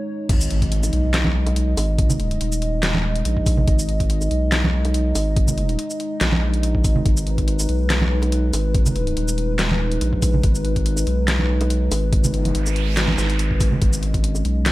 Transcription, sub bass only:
0.29 G#1
0.93 B1
1.77 G#1
2.41 D#1
3.25 A#1
3.68 G#1
4.31 B1
5.15 G#1
6.21 A#1
6.84 G#1
7.06 G#1
7.69 B1
8.53 G#1
9.17 D#1
10.01 A#1
10.44 G#1
11.07 B1
11.91 G#1
12.35 G1
12.55 G#1
13.18 G#1
13.82 G#1
14.45 B1

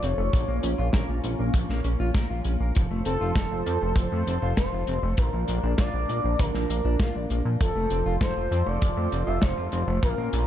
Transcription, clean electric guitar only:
0.03 C4
0.18 A3
0.33 F3
0.48 A#3
0.63 C#4
0.78 F4
0.94 A#4
1.09 F4
1.24 C#4
1.39 A#3
1.54 F3
1.69 A#3
1.85 C#4
2.00 F4
2.15 A#4
2.30 F4
2.45 C#4
2.60 A#3
2.76 F3
2.91 A3
3.06 C4
3.21 F4
3.36 A4
3.51 F4
3.66 C4
3.82 A3
3.97 F3
4.12 A3
4.27 C4
4.42 F4
4.57 A4
4.72 F4
4.88 C4
5.03 A3
5.18 D3
5.33 F3
5.48 A#3
5.63 D4
5.79 F4
5.94 D4
6.09 A#3
6.24 F3
6.39 D3
6.54 F3
6.70 A#3
6.85 D4
7.00 F4
7.15 D4
7.30 A#3
7.45 F3
7.60 F3
7.76 A3
7.91 C4
8.06 F4
8.21 A4
8.36 F4
8.51 C4
8.67 A3
8.82 F3
8.97 A3
9.12 C4
9.27 F4
9.42 A4
9.58 F4
9.73 C4
9.88 A3
10.03 F3
10.18 A#3
10.33 C#4

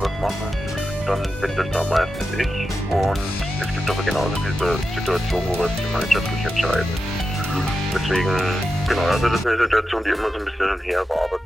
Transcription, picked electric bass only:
0.05 G1
0.28 G1
0.53 G1
0.76 G1
1.00 G1
1.25 G1
1.48 G1
1.71 G1
2.20 G1
2.44 G1
2.69 G1
2.92 G1
3.16 G1
3.39 G1
3.64 G1
3.87 G1
4.12 G1
4.36 G1
4.59 B1
4.82 A1
5.07 A1
5.30 E2
5.54 A1
5.78 A1
6.02 A1
6.26 A1
6.50 A1
6.74 E2
6.97 G1
7.20 G1
7.44 G1
7.68 G1
8.16 G1
8.39 G1
8.63 G1
8.86 F1
9.10 C2
9.34 F1

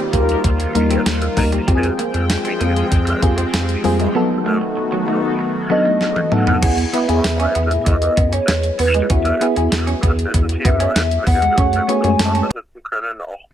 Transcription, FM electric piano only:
Already playing: G3 A#3 D#4 G4 A#4 C5
0.75 G3 A#3 D#4 A#4
1.37 G3 A#3 D#4 A#4
1.68 C4 F4 G4
1.75 G#4
3.22 C4 F4 G4 G#4
3.84 G3 C4 F4 G#4
4.15 F#3 B3 D#4 A4
5.70 F#3 B3 D4 A4
5.77 D#4
6.31 F#3 B3 D#4 A4
6.62 B3 E4 G#4
6.93 B3 E4 B4
7.08 B3 E4 G#4
9.10 B3 E4 F#4
9.41 B3 E4 G#4
9.56 B3 E4 G#4
11.57 A3 C#4 F#4 G#4 C#5
11.88 A3 C#4 F#4 G#4 C#5
12.03 G#3 A3 C#4 F#4 C#5

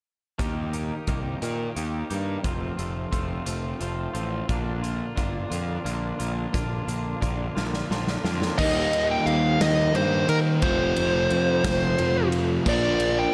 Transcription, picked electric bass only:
0.40 D#2
1.08 C2
1.42 A#2
1.77 D#2
2.11 G2
2.45 F1
2.79 F1
3.13 F1
3.46 F1
3.81 F1
4.15 A1
4.49 A#1
5.18 G1
5.51 F2
5.85 A#1
6.20 A#1
6.54 A#1
6.88 A#1
7.22 A#1
7.57 A#1
7.90 A#1
8.24 F2
8.59 D#2
9.26 D#2
9.61 D#2
9.95 G2
10.29 D#3
10.63 F1
10.98 F1
11.31 F2
11.64 F1
12.00 F2
12.67 A#1

